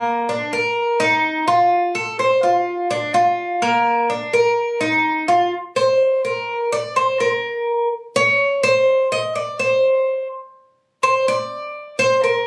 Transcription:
0, 0, Header, 1, 2, 480
1, 0, Start_track
1, 0, Tempo, 477707
1, 1717, Time_signature, 4, 2, 24, 8
1, 12522, End_track
2, 0, Start_track
2, 0, Title_t, "Cuban tres"
2, 0, Program_c, 0, 25
2, 0, Note_on_c, 0, 58, 80
2, 270, Note_off_c, 0, 58, 0
2, 291, Note_on_c, 0, 62, 68
2, 519, Note_off_c, 0, 62, 0
2, 531, Note_on_c, 0, 70, 77
2, 990, Note_off_c, 0, 70, 0
2, 1003, Note_on_c, 0, 63, 89
2, 1465, Note_off_c, 0, 63, 0
2, 1483, Note_on_c, 0, 65, 75
2, 1944, Note_off_c, 0, 65, 0
2, 1958, Note_on_c, 0, 69, 79
2, 2189, Note_off_c, 0, 69, 0
2, 2202, Note_on_c, 0, 72, 75
2, 2431, Note_off_c, 0, 72, 0
2, 2443, Note_on_c, 0, 65, 76
2, 2903, Note_off_c, 0, 65, 0
2, 2919, Note_on_c, 0, 62, 84
2, 3148, Note_off_c, 0, 62, 0
2, 3156, Note_on_c, 0, 65, 76
2, 3619, Note_off_c, 0, 65, 0
2, 3638, Note_on_c, 0, 58, 86
2, 4099, Note_off_c, 0, 58, 0
2, 4116, Note_on_c, 0, 62, 67
2, 4346, Note_off_c, 0, 62, 0
2, 4355, Note_on_c, 0, 70, 74
2, 4817, Note_off_c, 0, 70, 0
2, 4829, Note_on_c, 0, 63, 80
2, 5294, Note_off_c, 0, 63, 0
2, 5307, Note_on_c, 0, 65, 70
2, 5541, Note_off_c, 0, 65, 0
2, 5790, Note_on_c, 0, 72, 84
2, 6236, Note_off_c, 0, 72, 0
2, 6276, Note_on_c, 0, 70, 77
2, 6720, Note_off_c, 0, 70, 0
2, 6757, Note_on_c, 0, 74, 103
2, 6987, Note_off_c, 0, 74, 0
2, 6996, Note_on_c, 0, 72, 80
2, 7226, Note_off_c, 0, 72, 0
2, 7238, Note_on_c, 0, 70, 80
2, 7915, Note_off_c, 0, 70, 0
2, 8199, Note_on_c, 0, 73, 94
2, 8643, Note_off_c, 0, 73, 0
2, 8675, Note_on_c, 0, 72, 95
2, 9122, Note_off_c, 0, 72, 0
2, 9163, Note_on_c, 0, 75, 100
2, 9393, Note_off_c, 0, 75, 0
2, 9400, Note_on_c, 0, 74, 78
2, 9631, Note_off_c, 0, 74, 0
2, 9640, Note_on_c, 0, 72, 82
2, 10320, Note_off_c, 0, 72, 0
2, 11085, Note_on_c, 0, 72, 88
2, 11316, Note_off_c, 0, 72, 0
2, 11336, Note_on_c, 0, 74, 100
2, 12010, Note_off_c, 0, 74, 0
2, 12047, Note_on_c, 0, 72, 85
2, 12279, Note_off_c, 0, 72, 0
2, 12295, Note_on_c, 0, 70, 76
2, 12522, Note_off_c, 0, 70, 0
2, 12522, End_track
0, 0, End_of_file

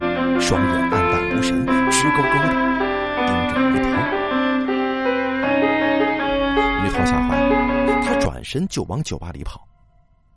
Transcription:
0, 0, Header, 1, 4, 480
1, 0, Start_track
1, 0, Tempo, 375940
1, 2146, Time_signature, 5, 2, 24, 8
1, 10541, End_track
2, 0, Start_track
2, 0, Title_t, "Grand piano"
2, 0, Program_c, 0, 0
2, 213, Note_on_c, 0, 60, 80
2, 362, Note_off_c, 0, 60, 0
2, 448, Note_on_c, 0, 65, 75
2, 599, Note_off_c, 0, 65, 0
2, 695, Note_on_c, 0, 60, 76
2, 990, Note_off_c, 0, 60, 0
2, 1172, Note_on_c, 0, 69, 85
2, 1467, Note_off_c, 0, 69, 0
2, 1663, Note_on_c, 0, 60, 78
2, 1955, Note_off_c, 0, 60, 0
2, 2140, Note_on_c, 0, 60, 90
2, 2288, Note_off_c, 0, 60, 0
2, 2385, Note_on_c, 0, 67, 72
2, 2531, Note_off_c, 0, 67, 0
2, 2611, Note_on_c, 0, 62, 76
2, 2761, Note_off_c, 0, 62, 0
2, 2852, Note_on_c, 0, 67, 76
2, 3002, Note_off_c, 0, 67, 0
2, 3093, Note_on_c, 0, 60, 82
2, 3388, Note_off_c, 0, 60, 0
2, 3575, Note_on_c, 0, 67, 85
2, 3869, Note_off_c, 0, 67, 0
2, 4049, Note_on_c, 0, 59, 85
2, 4345, Note_off_c, 0, 59, 0
2, 4541, Note_on_c, 0, 60, 97
2, 4688, Note_off_c, 0, 60, 0
2, 4773, Note_on_c, 0, 67, 72
2, 4922, Note_off_c, 0, 67, 0
2, 5011, Note_on_c, 0, 62, 80
2, 5161, Note_off_c, 0, 62, 0
2, 5261, Note_on_c, 0, 67, 77
2, 5408, Note_off_c, 0, 67, 0
2, 5499, Note_on_c, 0, 60, 81
2, 5792, Note_off_c, 0, 60, 0
2, 5976, Note_on_c, 0, 67, 84
2, 6270, Note_off_c, 0, 67, 0
2, 6451, Note_on_c, 0, 71, 85
2, 6746, Note_off_c, 0, 71, 0
2, 6930, Note_on_c, 0, 61, 97
2, 7080, Note_off_c, 0, 61, 0
2, 7175, Note_on_c, 0, 68, 76
2, 7323, Note_off_c, 0, 68, 0
2, 7420, Note_on_c, 0, 61, 82
2, 7567, Note_off_c, 0, 61, 0
2, 7659, Note_on_c, 0, 68, 76
2, 7806, Note_off_c, 0, 68, 0
2, 7902, Note_on_c, 0, 61, 81
2, 8194, Note_off_c, 0, 61, 0
2, 8381, Note_on_c, 0, 68, 86
2, 8673, Note_off_c, 0, 68, 0
2, 8864, Note_on_c, 0, 59, 88
2, 9155, Note_off_c, 0, 59, 0
2, 9341, Note_on_c, 0, 61, 98
2, 9488, Note_off_c, 0, 61, 0
2, 9579, Note_on_c, 0, 68, 76
2, 9726, Note_off_c, 0, 68, 0
2, 9816, Note_on_c, 0, 61, 81
2, 9964, Note_off_c, 0, 61, 0
2, 10057, Note_on_c, 0, 68, 79
2, 10205, Note_off_c, 0, 68, 0
2, 10294, Note_on_c, 0, 61, 85
2, 10541, Note_off_c, 0, 61, 0
2, 10541, End_track
3, 0, Start_track
3, 0, Title_t, "Viola"
3, 0, Program_c, 1, 41
3, 0, Note_on_c, 1, 62, 99
3, 195, Note_on_c, 1, 60, 91
3, 214, Note_off_c, 1, 62, 0
3, 459, Note_on_c, 1, 62, 90
3, 478, Note_off_c, 1, 60, 0
3, 705, Note_on_c, 1, 64, 90
3, 724, Note_off_c, 1, 62, 0
3, 1163, Note_off_c, 1, 64, 0
3, 1171, Note_on_c, 1, 65, 103
3, 1847, Note_off_c, 1, 65, 0
3, 2134, Note_on_c, 1, 64, 104
3, 3510, Note_off_c, 1, 64, 0
3, 3510, Note_on_c, 1, 64, 71
3, 3583, Note_on_c, 1, 62, 100
3, 3603, Note_off_c, 1, 64, 0
3, 4561, Note_on_c, 1, 60, 97
3, 4580, Note_off_c, 1, 62, 0
3, 5029, Note_on_c, 1, 64, 91
3, 5049, Note_off_c, 1, 60, 0
3, 5182, Note_on_c, 1, 61, 67
3, 5201, Note_off_c, 1, 64, 0
3, 5264, Note_on_c, 1, 62, 97
3, 5283, Note_off_c, 1, 61, 0
3, 5960, Note_off_c, 1, 62, 0
3, 5968, Note_on_c, 1, 60, 99
3, 6943, Note_on_c, 1, 63, 105
3, 6962, Note_off_c, 1, 60, 0
3, 7907, Note_on_c, 1, 61, 88
3, 7926, Note_off_c, 1, 63, 0
3, 8768, Note_off_c, 1, 61, 0
3, 8768, Note_on_c, 1, 61, 68
3, 8861, Note_on_c, 1, 59, 92
3, 8880, Note_off_c, 1, 61, 0
3, 10272, Note_on_c, 1, 58, 80
3, 10291, Note_off_c, 1, 59, 0
3, 10541, Note_off_c, 1, 58, 0
3, 10541, End_track
4, 0, Start_track
4, 0, Title_t, "Upright bass"
4, 0, Program_c, 2, 32
4, 0, Note_on_c, 2, 41, 78
4, 2099, Note_off_c, 2, 41, 0
4, 2144, Note_on_c, 2, 36, 79
4, 4496, Note_off_c, 2, 36, 0
4, 4537, Note_on_c, 2, 36, 79
4, 6892, Note_off_c, 2, 36, 0
4, 6937, Note_on_c, 2, 35, 85
4, 9292, Note_off_c, 2, 35, 0
4, 9344, Note_on_c, 2, 35, 81
4, 10541, Note_off_c, 2, 35, 0
4, 10541, End_track
0, 0, End_of_file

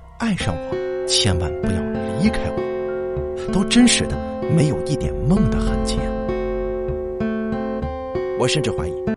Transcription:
0, 0, Header, 1, 2, 480
1, 0, Start_track
1, 0, Tempo, 618620
1, 308, Time_signature, 12, 3, 24, 8
1, 7093, End_track
2, 0, Start_track
2, 0, Title_t, "Steel-string acoustic guitar"
2, 0, Program_c, 0, 25
2, 312, Note_on_c, 0, 38, 70
2, 315, Note_on_c, 0, 60, 55
2, 560, Note_on_c, 0, 66, 54
2, 742, Note_off_c, 0, 38, 0
2, 1027, Note_on_c, 0, 38, 58
2, 1268, Note_on_c, 0, 57, 50
2, 1460, Note_off_c, 0, 38, 0
2, 1507, Note_off_c, 0, 60, 0
2, 1510, Note_on_c, 0, 60, 52
2, 1746, Note_on_c, 0, 38, 59
2, 1748, Note_off_c, 0, 60, 0
2, 1751, Note_on_c, 0, 60, 51
2, 1994, Note_off_c, 0, 66, 0
2, 1997, Note_on_c, 0, 66, 51
2, 2179, Note_off_c, 0, 38, 0
2, 2456, Note_on_c, 0, 38, 65
2, 2699, Note_off_c, 0, 57, 0
2, 2702, Note_on_c, 0, 57, 54
2, 2894, Note_off_c, 0, 38, 0
2, 2941, Note_off_c, 0, 60, 0
2, 2944, Note_on_c, 0, 60, 59
2, 3193, Note_on_c, 0, 38, 61
2, 3200, Note_off_c, 0, 60, 0
2, 3203, Note_on_c, 0, 60, 55
2, 3226, Note_off_c, 0, 66, 0
2, 3432, Note_on_c, 0, 66, 53
2, 3622, Note_off_c, 0, 38, 0
2, 3908, Note_on_c, 0, 38, 68
2, 4159, Note_off_c, 0, 57, 0
2, 4163, Note_on_c, 0, 57, 58
2, 4340, Note_off_c, 0, 38, 0
2, 4396, Note_off_c, 0, 60, 0
2, 4399, Note_on_c, 0, 60, 56
2, 4633, Note_off_c, 0, 60, 0
2, 4634, Note_on_c, 0, 38, 63
2, 4636, Note_on_c, 0, 60, 51
2, 4868, Note_off_c, 0, 66, 0
2, 4877, Note_on_c, 0, 66, 54
2, 5064, Note_off_c, 0, 38, 0
2, 5341, Note_on_c, 0, 38, 70
2, 5580, Note_off_c, 0, 57, 0
2, 5589, Note_on_c, 0, 57, 55
2, 5776, Note_off_c, 0, 38, 0
2, 5828, Note_off_c, 0, 60, 0
2, 5837, Note_on_c, 0, 60, 62
2, 6040, Note_off_c, 0, 57, 0
2, 6044, Note_off_c, 0, 60, 0
2, 6044, Note_off_c, 0, 66, 0
2, 6068, Note_on_c, 0, 38, 64
2, 6071, Note_on_c, 0, 60, 53
2, 6325, Note_on_c, 0, 66, 53
2, 6500, Note_off_c, 0, 38, 0
2, 6812, Note_on_c, 0, 38, 69
2, 7039, Note_on_c, 0, 57, 56
2, 7093, Note_off_c, 0, 38, 0
2, 7093, Note_off_c, 0, 57, 0
2, 7093, Note_off_c, 0, 60, 0
2, 7093, Note_off_c, 0, 66, 0
2, 7093, End_track
0, 0, End_of_file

